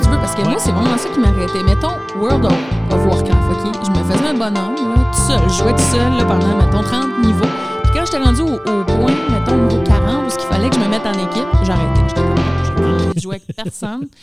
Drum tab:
HH |xxxxxxxxxxxxxxxx|xxxxxxxxxxxxxxxx|xxxxxxxxxxxxxxxx|xxxxxxxxxxxxxxxx|
TB |xx-xxx-xxx-xxx-x|xx-xxx-xxx-xxx-x|xx-xxx-xxx-xxx-x|xx-xxx-xxx-xxx-x|
SD |----o-------o---|----o-------o---|----o-------o---|----o-------o---|
BD |o-----o-o-------|o-------o-o-----|o-----o-o-------|o-------o-o-----|